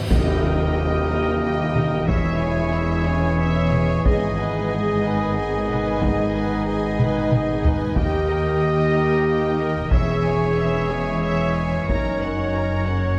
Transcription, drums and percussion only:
0.10 taiko, tam-tam
1.75 taiko mid
2.08 taiko
3.72 taiko mid
4.06 taiko
5.70 taiko mid
6.02 taiko
7.00 taiko mid
7.32 taiko mid
7.65 taiko low
7.96 taiko
9.91 taiko
11.89 taiko

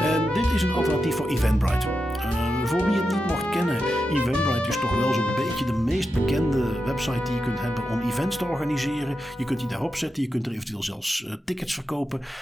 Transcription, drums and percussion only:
0.44 hi-hat pedal, ride
0.90 ride
1.37 hi-hat pedal, ride
1.68 kick, ride
2.31 hi-hat pedal, ride
2.79 ride
3.29 hi-hat pedal, ride
3.61 ride
3.79 ride
4.33 snare, hi-hat pedal
4.70 snare
4.89 floor tom
5.28 floor tom
5.49 snare, hi-hat pedal
5.91 kick, crash
6.13 kick, crash

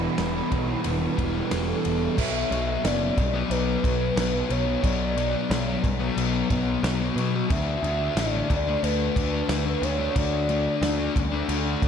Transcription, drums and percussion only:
0.18 snare, ride
0.52 kick, ride
0.84 ride
1.18 kick, ride
1.51 snare, ride
1.85 ride
2.18 kick, crash
2.52 crash
2.85 snare, crash
3.18 kick, crash
3.51 crash
3.84 kick, crash
4.17 snare, crash
4.50 crash
4.84 kick, crash
5.18 crash
5.51 snare, crash
5.84 kick, crash
6.18 crash
6.50 kick, crash
6.84 snare, crash
7.18 crash
7.50 kick, crash
7.84 crash
8.17 snare, crash
8.50 kick, crash
8.84 crash
9.16 kick, crash
9.49 snare, crash
9.83 crash
10.16 kick, crash
10.49 crash
10.83 snare, crash
11.16 kick, crash
11.49 crash
11.82 kick, crash

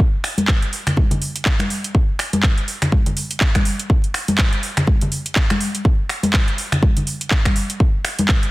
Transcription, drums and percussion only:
0.00 kick
0.24 finger snap, open hi-hat
0.38 closed hi-hat, high conga
0.48 kick, clap
0.62 closed hi-hat
0.73 open hi-hat
0.87 finger snap, closed hi-hat, low conga
0.97 kick, high conga
1.11 closed hi-hat, low conga
1.22 open hi-hat
1.36 closed hi-hat
1.45 kick, clap
1.59 finger snap, closed hi-hat, high conga
1.70 open hi-hat
1.84 closed hi-hat
1.95 kick
2.19 finger snap, open hi-hat
2.33 closed hi-hat, high conga
2.43 kick, clap
2.58 closed hi-hat
2.68 open hi-hat
2.82 finger snap, closed hi-hat, low conga
2.92 kick, high conga
3.06 closed hi-hat, low conga
3.17 open hi-hat
3.31 closed hi-hat
3.40 kick, clap
3.55 finger snap, kick, closed hi-hat, high conga
3.65 open hi-hat
3.79 closed hi-hat
3.90 kick
4.04 closed hi-hat
4.14 finger snap, open hi-hat
4.28 closed hi-hat, high conga
4.38 kick, clap
4.53 closed hi-hat
4.63 open hi-hat
4.77 finger snap, closed hi-hat, low conga
4.87 kick, high conga
5.01 closed hi-hat, low conga
5.12 open hi-hat
5.26 closed hi-hat
5.36 kick, clap
5.50 finger snap, closed hi-hat, high conga
5.61 open hi-hat
5.75 closed hi-hat
5.85 kick
6.09 finger snap, open hi-hat
6.23 closed hi-hat, high conga
6.33 kick, clap
6.48 closed hi-hat
6.58 open hi-hat
6.72 finger snap, closed hi-hat, low conga
6.83 kick, high conga
6.97 closed hi-hat, low conga
7.07 open hi-hat
7.21 closed hi-hat
7.31 kick, clap
7.45 finger snap, kick, closed hi-hat, high conga
7.56 open hi-hat
7.70 closed hi-hat
7.80 kick
8.05 finger snap, open hi-hat
8.19 closed hi-hat, high conga
8.28 kick, clap
8.43 closed hi-hat

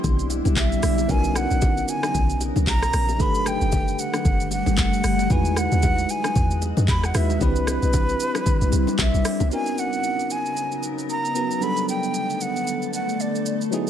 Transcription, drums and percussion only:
0.04 kick, low conga, shaker
0.19 shaker
0.30 high bongo, shaker
0.45 low bongo, shaker
0.56 kick, clap, high bongo, shaker
0.72 shaker
0.83 cross-stick, open hi-hat, shaker
0.98 high bongo, shaker
1.09 kick, low conga, shaker
1.24 shaker
1.35 cross-stick, shaker
1.51 shaker
1.61 kick, high bongo, low bongo, low conga, shaker
1.77 shaker
1.88 shaker
2.03 cross-stick, low bongo, shaker
2.14 kick, low conga, shaker
2.30 shaker
2.41 high bongo, shaker
2.56 low bongo, shaker
2.67 kick, clap, high bongo, shaker
2.82 cross-stick, shaker
2.93 cross-stick, open hi-hat, shaker
3.09 high bongo, shaker
3.19 kick, low conga, shaker
3.35 shaker
3.46 cross-stick, shaker
3.61 shaker
3.72 kick, high bongo, low bongo, low conga, shaker
3.88 shaker
3.99 shaker
4.14 cross-stick, low bongo, shaker
4.25 kick, low conga, shaker
4.40 shaker
4.51 high bongo, shaker
4.66 low bongo, shaker
4.77 kick, clap, high bongo, shaker
4.93 shaker
5.04 cross-stick, open hi-hat, shaker
5.19 high bongo, shaker
5.30 kick, low conga, shaker
5.45 shaker
5.56 cross-stick, shaker
5.72 shaker
5.82 kick, high bongo, low bongo, low conga, shaker
5.98 shaker
6.09 shaker
6.24 cross-stick, low bongo, shaker
6.35 kick, low conga, shaker
6.51 shaker
6.62 high bongo, shaker
6.77 low bongo, shaker
6.88 kick, clap, high bongo, shaker
7.03 cross-stick, shaker
7.14 cross-stick, open hi-hat, shaker
7.30 high bongo, shaker
7.41 kick, low conga, shaker
7.56 shaker
7.67 cross-stick, shaker
7.82 shaker
7.93 kick, high bongo, low bongo, low conga, shaker
8.09 shaker
8.20 shaker
8.35 cross-stick, low bongo, shaker
8.46 kick, low conga, shaker
8.61 shaker
8.72 high bongo, shaker
8.87 low bongo, shaker
8.98 kick, clap, high bongo, shaker
9.14 shaker
9.25 cross-stick, open hi-hat, shaker
9.40 high bongo, low bongo, shaker
9.51 shaker
9.66 shaker
9.78 shaker
9.93 shaker
10.03 shaker
10.19 shaker
10.30 shaker
10.46 shaker
10.57 shaker
10.72 shaker
10.83 shaker
10.98 shaker
11.09 shaker
11.25 shaker
11.35 shaker
11.51 shaker
11.62 shaker
11.77 shaker
11.89 shaker
12.03 shaker
12.14 shaker
12.30 shaker
12.41 shaker
12.56 shaker
12.67 shaker
12.82 shaker
12.93 shaker
13.09 shaker
13.20 shaker
13.35 shaker
13.46 shaker
13.61 shaker
13.72 shaker

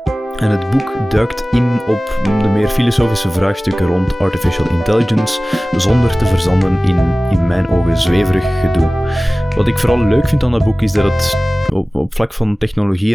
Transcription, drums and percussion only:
0.07 kick, shaker
0.43 shaker
0.64 shaker
0.80 finger snap, shaker
1.16 kick, shaker
1.37 shaker
1.52 kick, shaker
1.90 shaker
2.10 shaker
2.25 finger snap, shaker
2.63 shaker
2.98 kick, shaker
3.34 shaker
3.55 shaker
3.71 finger snap, shaker
4.07 kick, shaker
4.28 shaker
4.44 kick, snare
4.64 snare
5.00 snare
5.17 snare
5.53 snare
5.73 snare
5.88 kick, crash
6.25 shaker
6.46 shaker
6.61 finger snap, shaker
6.98 kick, shaker
7.34 kick, shaker
7.71 shaker
7.91 shaker
8.07 finger snap, shaker
8.44 shaker
8.79 kick, shaker
9.15 shaker
9.52 finger snap, shaker
9.87 kick, shaker
10.23 kick, shaker
10.60 kick, shaker
10.80 shaker
10.96 finger snap, shaker
11.33 shaker
11.52 shaker

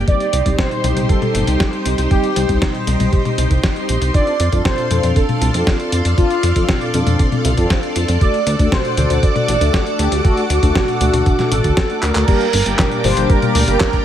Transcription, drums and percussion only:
0.08 kick, closed hi-hat
0.20 closed hi-hat
0.33 closed hi-hat
0.46 kick, closed hi-hat
0.58 kick, snare, closed hi-hat, high tom
0.71 closed hi-hat
0.84 closed hi-hat, high tom
0.97 closed hi-hat
1.09 kick, closed hi-hat
1.22 closed hi-hat, high tom
1.35 closed hi-hat
1.47 closed hi-hat
1.60 kick, snare, closed hi-hat
1.73 closed hi-hat
1.86 closed hi-hat
1.98 closed hi-hat
2.11 kick, closed hi-hat
2.24 closed hi-hat
2.36 closed hi-hat
2.49 kick, closed hi-hat
2.62 kick, snare, closed hi-hat, high tom
2.75 closed hi-hat
2.87 closed hi-hat, high tom
3.00 closed hi-hat, high tom
3.13 kick, closed hi-hat
3.25 closed hi-hat, high tom
3.38 closed hi-hat
3.51 kick, closed hi-hat
3.63 kick, snare, closed hi-hat
3.76 closed hi-hat
3.89 closed hi-hat
4.02 closed hi-hat
4.14 kick, closed hi-hat
4.27 closed hi-hat
4.40 closed hi-hat
4.53 kick, closed hi-hat
4.65 kick, snare, closed hi-hat, high tom
4.78 closed hi-hat
4.91 closed hi-hat, high tom
5.03 closed hi-hat
5.16 kick, closed hi-hat
5.29 closed hi-hat, high tom
5.42 closed hi-hat
5.54 closed hi-hat
5.67 kick, snare, closed hi-hat
5.80 closed hi-hat
5.92 closed hi-hat
6.05 closed hi-hat
6.18 kick, closed hi-hat
6.30 closed hi-hat
6.43 closed hi-hat
6.56 kick, closed hi-hat
6.69 kick, snare, closed hi-hat, high tom
6.81 closed hi-hat
6.94 closed hi-hat, high tom
7.07 closed hi-hat, high tom
7.19 kick, closed hi-hat
7.32 closed hi-hat, high tom
7.45 closed hi-hat
7.58 kick, closed hi-hat
7.70 kick, snare, closed hi-hat
7.83 closed hi-hat
7.96 closed hi-hat
8.08 closed hi-hat
8.21 kick, closed hi-hat
8.34 closed hi-hat
8.47 closed hi-hat
8.59 kick, closed hi-hat
8.72 kick, snare, closed hi-hat, high tom
8.85 closed hi-hat
8.97 closed hi-hat, high tom
9.10 closed hi-hat
9.23 kick, closed hi-hat
9.36 closed hi-hat, high tom
9.48 closed hi-hat
9.61 closed hi-hat
9.74 kick, snare, closed hi-hat
9.87 closed hi-hat
9.99 closed hi-hat
10.12 closed hi-hat
10.25 kick, closed hi-hat
10.37 closed hi-hat
10.50 closed hi-hat
10.63 kick, closed hi-hat
10.75 kick, snare, closed hi-hat, high tom
10.88 closed hi-hat
11.01 closed hi-hat, high tom
11.14 closed hi-hat, high tom
11.26 kick, closed hi-hat
11.39 snare, closed hi-hat, high tom
11.52 closed hi-hat
11.64 kick, closed hi-hat
11.77 kick, snare, closed hi-hat
11.90 closed hi-hat
12.02 clap, closed hi-hat
12.15 clap, closed hi-hat
12.28 kick, closed hi-hat, crash
12.41 closed hi-hat
12.53 open hi-hat
12.66 closed hi-hat
12.79 kick, snare, clap, closed hi-hat, high tom
12.91 closed hi-hat
13.04 open hi-hat, high tom
13.17 closed hi-hat
13.30 kick, closed hi-hat
13.42 closed hi-hat, high tom
13.55 open hi-hat
13.68 closed hi-hat
13.80 kick, snare, clap, closed hi-hat
13.93 kick, closed hi-hat

